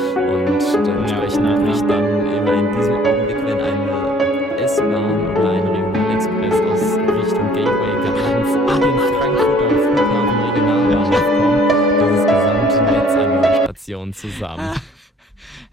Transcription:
Already playing: C#4 F#4 B4
0.16 F#4 C#5
0.47 D4
0.74 G#3 G#4
1.05 G#5
1.33 D4
1.62 G#3
1.89 G#4 D5
2.20 D4
2.46 G#3 B4
2.77 G#4
3.05 C#5
3.35 C#4
3.64 C#4
3.93 G#4
4.20 C#5
4.50 E4
4.78 G#3 G#4
5.08 E3
5.36 F#3 A4
5.66 A4
5.95 A3
6.23 F#3
6.51 G#4 A4
6.81 A3
7.08 F#3 G#4
7.39 C#4
7.66 B4
7.97 C#4
8.25 C#4
8.54 F#4
8.81 B4
9.12 C#4
9.39 A4 C#5
9.70 D4
9.97 G#3 B4
10.27 G#5
10.56 D4
10.85 G#3
11.12 B4 D5
11.43 D4
11.70 G#3 D5
12.00 G#4
12.28 C#5 E5
12.58 C#4
12.87 C#4
13.16 G#4
13.43 C#5 E5

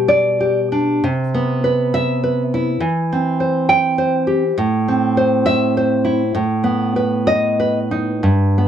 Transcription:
Already playing: B2 G3 G4
0.08 D5
0.40 G4
0.72 D4
1.04 C3
1.34 B3
1.64 B4
1.94 E5
2.24 B4
2.54 E4
2.80 E3
3.13 C4
3.40 C5
3.69 G5
3.98 C5
4.27 G4
4.58 A2
4.88 C4
5.17 C5
5.46 E5
5.77 C5
6.05 E4
6.35 A2
6.64 B3
6.96 B4
7.27 D#5
7.60 B4
7.91 D#4
8.23 G2
8.58 B3

